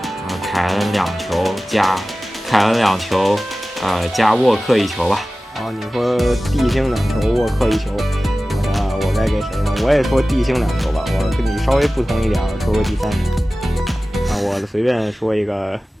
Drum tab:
CC |----------------|----------------|----------------|x---------------|
HH |x-o-x-o-x-o-x-o-|x-o-x-o-x-o-x-o-|----------------|x-o-x-o-x-o-x-o-|
SH |xxxxxxxxxxxxxxxx|xxxxxxxxxxxxxxxx|----------------|xxxxxxxxxxxxxxxx|
CP |----------------|----------------|----------------|----x-------x---|
SD |o-o-oooooooooooo|oooooooooooooo--|----------------|----o-------o---|
BD |o---o---o---o---|o---o---o-------|----------------|o---o---o---o---|

CC |----------------|----------------|----------------|
HH |x-o-x-o-x-o-x-o-|x-o-x-o-x-o-x-o-|x-o-x-o-x-o-x-o-|
SH |xxxxxxxxxxxxxxxx|xxxxxxxxxxxxxxxx|xxxxxxxxxxxxxxxx|
CP |----x-------x---|----x-------x---|----x-------x---|
SD |----o-------o---|----o-------o---|----o-------o---|
BD |o---o---o---o---|o---o---o---o---|o---o---o---o---|